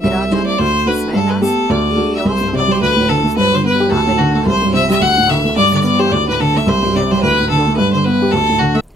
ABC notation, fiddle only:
X:1
M:4/4
L:1/8
Q:"Swing" 1/4=217
K:Dmix
V:1 name="Fiddle"
e2 c d c2 B2 | A B A2 d3 e | c2 d c B2 A2 | B c B2 A2 F A |
c2 e e f2 e2 | d d d c d B A e | c2 d c B2 A2 | B c B2 A2 F e |]